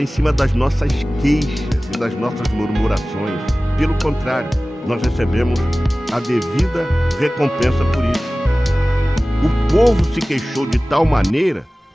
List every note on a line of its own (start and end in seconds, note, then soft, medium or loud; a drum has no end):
0.00 0.86 C#3 medium
0.00 0.86 E3 medium
0.00 0.86 F#3 medium
0.00 0.86 A#3 medium
0.17 0.36 A#1 medium
0.38 0.90 F#1 medium
0.38 closed hi-hat medium
0.88 1.80 G#1 medium
0.88 5.00 B2 medium
0.88 5.00 D#3 medium
0.88 1.61 F#3 medium
0.88 5.00 G#3 medium
0.88 1.62 A#3 medium
0.88 1.62 B3 medium
0.88 1.63 D#4 medium
0.88 2.95 F#4 medium
0.88 kick loud
0.88 closed hi-hat medium
0.93 1.63 G#4 medium
1.42 closed hi-hat medium
1.57 closed hi-hat soft
1.72 kick medium
1.72 closed hi-hat soft
1.83 closed hi-hat soft
1.92 3.34 F#3 medium
1.92 3.34 A#3 medium
1.92 3.35 B3 medium
1.92 3.35 D#4 medium
1.92 cross-stick loud
1.92 closed hi-hat medium
1.96 3.36 A#4 loud
2.45 2.74 A#3 medium
2.45 2.74 F#4 medium
2.45 muted fingered electric bass stroke soft
2.45 kick medium
2.45 closed hi-hat medium
2.75 2.94 G#1 medium
2.75 3.25 B3 medium
2.75 3.24 G#4 medium
2.97 5.02 G#4 medium
2.97 closed hi-hat medium
3.27 4.78 F#3 medium
3.27 4.78 D#4 medium
3.48 4.20 F#1 medium
3.48 kick medium
3.48 closed hi-hat medium
4.00 4.29 F#4 medium
4.00 4.29 D#5 medium
4.00 cross-stick loud
4.00 closed hi-hat medium
4.31 4.51 C#5 medium
4.52 4.81 D#4 medium
4.52 4.81 B4 medium
4.52 kick loud
4.52 closed hi-hat medium
4.82 5.02 B3 soft
4.82 5.05 G#4 medium
5.02 5.94 E1 loud
5.02 11.30 C#3 medium
5.02 6.44 F#3 loud
5.02 6.45 B3 medium
5.02 7.09 B3 medium
5.02 6.45 C#4 medium
5.02 11.30 E4 medium
5.02 6.46 E4 medium
5.02 11.30 G#4 medium
5.02 kick loud
5.02 closed hi-hat medium
5.06 6.46 G#4 loud
5.56 6.63 G#4 medium
5.56 closed hi-hat soft
5.73 closed hi-hat soft
5.86 kick medium
5.90 closed hi-hat soft
6.07 snare loud
6.07 closed hi-hat medium
6.25 closed hi-hat medium
6.42 closed hi-hat medium
6.59 7.44 B4 loud
6.59 muted fingered electric bass stroke soft
6.59 kick loud
6.59 closed hi-hat medium
6.90 7.08 E1 medium
7.11 9.16 B3 medium
7.11 closed hi-hat medium
7.43 7.96 C#5 loud
7.61 8.08 E1 loud
7.61 8.65 F#3 medium
7.61 8.66 B3 medium
7.61 8.67 C#4 medium
7.61 8.67 E4 medium
7.61 closed hi-hat medium
7.65 8.68 G#4 medium
7.94 8.18 D#5 loud
7.94 cross-stick loud
8.14 8.48 C#5 loud
8.14 snare loud
8.14 closed hi-hat medium
8.45 8.63 B1 medium
8.45 9.19 B4 loud
8.66 9.11 F#1 medium
8.66 closed hi-hat medium
9.16 10.07 A1 loud
9.16 10.58 A3 medium
9.16 11.22 A3 medium
9.16 10.58 B3 medium
9.16 10.59 C#4 medium
9.16 10.59 E4 medium
9.16 kick loud
9.16 closed hi-hat medium
9.20 10.18 G#4 medium
9.20 10.60 G#4 medium
9.69 closed hi-hat soft
9.87 closed hi-hat soft
9.99 kick loud
10.04 closed hi-hat soft
10.21 snare loud
10.21 closed hi-hat medium
10.38 closed hi-hat medium
10.55 closed hi-hat medium
10.73 muted fingered electric bass stroke medium
10.73 kick loud
10.73 closed hi-hat medium
11.03 11.22 A1 medium
11.24 11.30 B3 medium
11.24 closed hi-hat medium